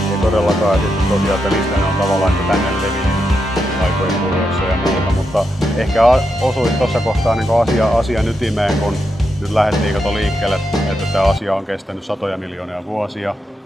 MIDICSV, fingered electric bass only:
0, 0, Header, 1, 2, 480
1, 0, Start_track
1, 0, Key_signature, -2, "minor"
1, 0, Tempo, 512383
1, 925, Time_signature, 4, 2, 24, 8
1, 10661, End_track
2, 0, Start_track
2, 0, Title_t, "Fingered electric bass"
2, 0, Program_c, 0, 33
2, 0, Note_on_c, 0, 31, 96
2, 176, Note_off_c, 0, 31, 0
2, 213, Note_on_c, 0, 29, 93
2, 655, Note_off_c, 0, 29, 0
2, 692, Note_on_c, 0, 31, 85
2, 912, Note_off_c, 0, 31, 0
2, 934, Note_on_c, 0, 31, 87
2, 1150, Note_off_c, 0, 31, 0
2, 1156, Note_on_c, 0, 36, 104
2, 1605, Note_off_c, 0, 36, 0
2, 1653, Note_on_c, 0, 31, 92
2, 2094, Note_off_c, 0, 31, 0
2, 2133, Note_on_c, 0, 29, 97
2, 2351, Note_off_c, 0, 29, 0
2, 2362, Note_on_c, 0, 36, 91
2, 2808, Note_off_c, 0, 36, 0
2, 2851, Note_on_c, 0, 31, 93
2, 3070, Note_off_c, 0, 31, 0
2, 3095, Note_on_c, 0, 36, 103
2, 3535, Note_off_c, 0, 36, 0
2, 3572, Note_on_c, 0, 31, 90
2, 4013, Note_off_c, 0, 31, 0
2, 4036, Note_on_c, 0, 29, 88
2, 4262, Note_off_c, 0, 29, 0
2, 4287, Note_on_c, 0, 36, 87
2, 4731, Note_off_c, 0, 36, 0
2, 4773, Note_on_c, 0, 31, 88
2, 4971, Note_off_c, 0, 31, 0
2, 4995, Note_on_c, 0, 31, 85
2, 5201, Note_off_c, 0, 31, 0
2, 5236, Note_on_c, 0, 38, 88
2, 5442, Note_off_c, 0, 38, 0
2, 5496, Note_on_c, 0, 36, 76
2, 5693, Note_off_c, 0, 36, 0
2, 5738, Note_on_c, 0, 31, 83
2, 5935, Note_off_c, 0, 31, 0
2, 5957, Note_on_c, 0, 31, 77
2, 6162, Note_off_c, 0, 31, 0
2, 6198, Note_on_c, 0, 38, 78
2, 6404, Note_off_c, 0, 38, 0
2, 6442, Note_on_c, 0, 31, 74
2, 6646, Note_off_c, 0, 31, 0
2, 6698, Note_on_c, 0, 31, 83
2, 6896, Note_off_c, 0, 31, 0
2, 6919, Note_on_c, 0, 31, 92
2, 7124, Note_off_c, 0, 31, 0
2, 7157, Note_on_c, 0, 38, 90
2, 7364, Note_off_c, 0, 38, 0
2, 7417, Note_on_c, 0, 36, 89
2, 7615, Note_off_c, 0, 36, 0
2, 7659, Note_on_c, 0, 31, 95
2, 7856, Note_off_c, 0, 31, 0
2, 7881, Note_on_c, 0, 31, 93
2, 8086, Note_off_c, 0, 31, 0
2, 8127, Note_on_c, 0, 38, 77
2, 8330, Note_off_c, 0, 38, 0
2, 8368, Note_on_c, 0, 31, 83
2, 8570, Note_off_c, 0, 31, 0
2, 8616, Note_on_c, 0, 31, 97
2, 8815, Note_off_c, 0, 31, 0
2, 8848, Note_on_c, 0, 31, 92
2, 9051, Note_off_c, 0, 31, 0
2, 9087, Note_on_c, 0, 38, 97
2, 9290, Note_off_c, 0, 38, 0
2, 9333, Note_on_c, 0, 36, 76
2, 9534, Note_off_c, 0, 36, 0
2, 9574, Note_on_c, 0, 31, 94
2, 9775, Note_off_c, 0, 31, 0
2, 9804, Note_on_c, 0, 31, 88
2, 10009, Note_off_c, 0, 31, 0
2, 10046, Note_on_c, 0, 38, 78
2, 10250, Note_off_c, 0, 38, 0
2, 10289, Note_on_c, 0, 31, 75
2, 10492, Note_off_c, 0, 31, 0
2, 10534, Note_on_c, 0, 31, 90
2, 10661, Note_off_c, 0, 31, 0
2, 10661, End_track
0, 0, End_of_file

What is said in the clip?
Ei todellakaan. Ja sitten tosiaan, että mistä ne on tavallaan niin tänne levinnyt aikojen kuluessa ja muuta, mutta ehkä osuit tuossa kohtaa niin asia, asian ytimeen, kun nyt lähdettiin kato liikkeelle, että tämä asia on kestänyt satoja miljoonia vuosia